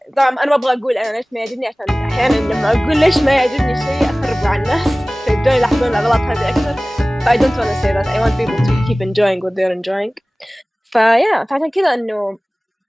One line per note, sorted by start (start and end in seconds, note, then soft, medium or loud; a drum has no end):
0.20 closed hi-hat soft
0.62 closed hi-hat medium
1.04 closed hi-hat soft
1.46 closed hi-hat medium
1.88 2.16 A1 medium
1.88 2.11 E4 medium
1.88 2.10 G#4 medium
1.88 kick loud
1.88 closed hi-hat medium
2.10 2.32 F#4 medium
2.10 2.32 A4 medium
2.10 open hi-hat medium
2.20 2.30 C#2 medium
2.30 2.49 E2 medium
2.30 2.53 C#4 medium
2.30 2.53 E4 medium
2.30 kick loud
2.30 snare loud
2.30 closed hi-hat medium
2.52 2.71 D2 medium
2.52 2.75 D4 medium
2.52 2.74 F#4 medium
2.52 open hi-hat medium
2.73 2.92 E2 medium
2.73 2.96 E4 medium
2.73 2.95 G#4 medium
2.73 kick medium
2.73 closed hi-hat medium
2.94 3.31 G#1 medium
2.94 3.36 F#4 medium
2.94 3.35 A4 medium
2.94 open hi-hat medium
3.16 kick medium
3.16 snare loud
3.16 closed hi-hat medium
3.37 3.59 G#4 medium
3.37 3.59 B4 medium
3.37 open hi-hat medium
3.58 3.86 D2 loud
3.58 3.81 D4 medium
3.58 3.80 F#4 medium
3.58 kick loud
3.58 closed hi-hat medium
3.80 4.02 F#4 medium
3.80 4.02 A4 medium
3.80 open hi-hat medium
3.89 3.99 E2 medium
4.01 4.19 A1 medium
4.01 4.23 A3 medium
4.01 4.23 E4 medium
4.01 kick loud
4.01 snare loud
4.01 closed hi-hat medium
4.21 4.40 G#1 medium
4.21 4.44 D4 medium
4.21 4.44 F#4 medium
4.21 open hi-hat medium
4.43 4.61 A1 medium
4.43 4.66 D4 medium
4.43 4.65 G#4 medium
4.43 kick medium
4.43 closed hi-hat medium
4.63 5.00 F#1 medium
4.63 5.06 F#4 medium
4.63 5.05 A4 medium
4.63 open hi-hat medium
4.85 kick loud
4.85 snare medium
4.85 closed hi-hat medium
5.07 5.28 G#4 medium
5.07 5.29 B4 medium
5.07 open hi-hat medium
5.28 5.55 A1 medium
5.28 5.50 E4 medium
5.28 5.50 G#4 medium
5.28 kick loud
5.28 closed hi-hat medium
5.50 5.72 F#4 soft
5.50 5.72 A4 medium
5.50 open hi-hat medium
5.59 5.69 C#2 medium
5.71 5.89 E2 medium
5.71 5.93 C#4 medium
5.71 5.93 E4 medium
5.71 kick medium
5.71 snare loud
5.91 6.10 D2 medium
5.91 6.14 D4 soft
5.91 6.13 F#4 medium
5.91 open hi-hat medium
6.13 6.31 E2 medium
6.13 6.36 E4 medium
6.13 6.35 G#4 medium
6.13 kick loud
6.13 closed hi-hat medium
6.34 6.71 G#1 medium
6.34 6.76 F#4 medium
6.34 6.75 A4 medium
6.34 open hi-hat medium
6.56 kick loud
6.56 snare loud
6.56 closed hi-hat medium
6.77 6.98 G#4 medium
6.77 6.99 B4 medium
6.77 open hi-hat medium
6.98 7.25 B1 loud
6.98 7.21 D4 medium
6.98 7.20 G#4 medium
6.98 kick loud
6.98 closed hi-hat medium
7.20 7.42 F#4 medium
7.20 7.41 A4 medium
7.20 open hi-hat medium
7.30 7.39 C#2 medium
7.40 7.59 F#1 medium
7.40 7.62 B3 medium
7.40 7.63 E4 medium
7.40 kick loud
7.40 snare loud
7.40 closed hi-hat medium
7.61 7.80 E1 medium
7.61 7.83 D4 soft
7.61 7.83 F#4 medium
7.61 open hi-hat medium
7.83 8.01 F#1 medium
7.83 8.05 D4 medium
7.83 8.05 G#4 medium
7.83 kick medium
7.83 closed hi-hat medium
8.04 8.41 B1 medium
8.04 8.46 F#4 medium
8.04 8.45 A4 medium
8.04 open hi-hat medium
8.25 kick medium
8.25 snare soft
8.47 8.69 G#4 medium
8.47 8.68 B4 medium
8.47 mid tom medium
8.58 floor tom medium
8.68 8.88 A1 medium
8.68 8.88 A4 medium
8.68 kick medium
8.68 floor tom medium
8.68 china medium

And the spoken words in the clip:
طبعا أنا ما أبغى أقول أنا ليش ما يعجبني عشان أحيانا لما أقول ليش ما يعجبني شيء أخربه على الناس. فيبدون يلاحظون الأغلاط هذه أكثر. ف I don't want to say that. I want people to keep enjoying what they're enjoying. ف yeah فعشان كذا إنه